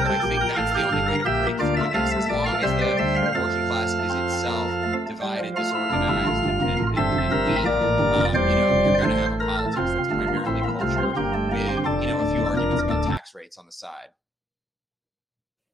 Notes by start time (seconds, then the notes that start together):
Already playing: G5
0.06 A4
0.23 A#1 A#2 G4
0.41 A#4
0.56 A1 A2 A4 F5
0.75 G4
0.92 G1 G2 A4
1.08 A#4
1.25 A#1 A#2 A#3 G4 E5
1.59 D2 D3 F4 D5
1.77 E5
1.94 C2 C3 A3 A4 F5
2.11 E5
2.29 A#1 A#2 D5
2.46 F5
2.63 C2 C3 G3 C5 E5
2.81 D5
2.99 D2 D3 E5
3.16 F5
3.35 F2 F3 A3 A4 F5
4.10 C4
4.46 A#3
4.84 A3
5.21 G3
5.40 F3
5.56 A3 F4 F5
5.75 E4
5.92 F1 F2 D4
6.09 G1 G2 E4
6.27 A1 A2 A3 F4
6.44 G1 G2
6.61 F1 F2 A#3
6.79 A1 A2
6.97 G1 G2 C4 A4 E5
7.14 F1 F2
7.31 G1 G2 A#4
7.48 A1 A2
7.65 A#1 A#2 A#3 D5
7.83 A1 A2
8.00 G1 G2
8.17 F1 F2
8.34 E1 E2 G3 C5 D5
8.69 F1 F2
8.87 G1 G2
9.04 A1 A2 A3 C5
9.40 A#4
9.59 A4
9.76 F1 F2 C4 F4
10.10 G1 G2 A3
10.28 A#3
10.46 A1 A2 C4 E4
10.64 A#3
10.80 C2 C3 A3 F4
10.98 C4
11.16 G1 G2 A#3 G4
11.34 A3
11.52 A#3
11.69 C4
11.86 F1 F2 D4 A4
12.21 D1 D2
12.38 E1 E2
12.56 F1 F2 A#4
12.73 E1 E2
12.90 D1 D2 A4
13.08 F1 F2